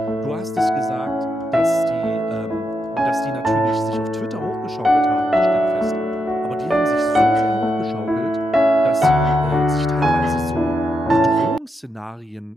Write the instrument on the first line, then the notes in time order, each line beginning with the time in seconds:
grand piano
Already playing: A2 E5
0.07 A3
0.57 E4 F#5
1.06 C#4
1.53 E3 E5
2.03 A3
2.50 E4
2.97 C#4 G#5
3.45 A2 A5
3.93 A3
4.40 F#4
4.85 D4 F#5
5.33 F#3 E5
5.81 A3
6.27 F#4
6.71 D4 D5
7.15 A2 F#5
7.63 A3
8.08 E4
8.54 C#4 E5
9.02 D2 F#5
9.52 D4 F#4
10.02 E2 G#5
10.56 D4 E4
11.06 A2 E3 C#4
11.10 E4 A5